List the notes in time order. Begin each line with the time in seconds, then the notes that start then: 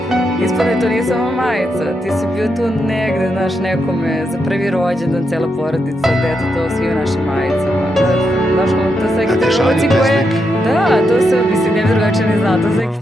Already playing: F#2 F#3 B3 C#4 A4 B4 A5 B5
0.09 B3 D4 F#5
0.41 F#3
0.60 E5
0.73 B3
1.07 F#3 C#4
1.41 A4
1.58 B3 D5
1.74 F#3
2.07 F#2 F#3 A#3 A#4 D5
2.43 A#3
2.75 C#3
3.08 A#3 C#5
3.40 F#4
3.73 C#3
4.06 A#3
4.40 C#3
4.72 A#3
5.06 C#3
5.39 F#4
5.73 C#3
6.04 B1 F#3 D4 A4 E5
6.40 F#2
6.70 A3
7.04 F#2
7.36 F#4
7.50 D5
7.68 F#2
7.96 B1 F#4 C#5
8.33 A3
8.65 F#2
8.95 A3 E4
9.29 F#4
9.42 B4
9.59 F#2
9.90 A2 F#3 A4 C#5 E5
10.24 E3
10.55 A3
10.86 E3 F#4 A4
11.20 F#4
11.52 E3
11.83 A2 E4
12.16 A3
12.29 C#4
12.48 E3
12.77 F#4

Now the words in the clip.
ispadne to nije samo majica, ti si bio tu negde, znaš, nekome, za prvi rođendan, cela porodica, dete, to svi u našim majicama. Znaš, znaš, to su neki šalju trenuci koje... slike? Da, to se, mislim, ne bi drugačije ni znao, to su neki No.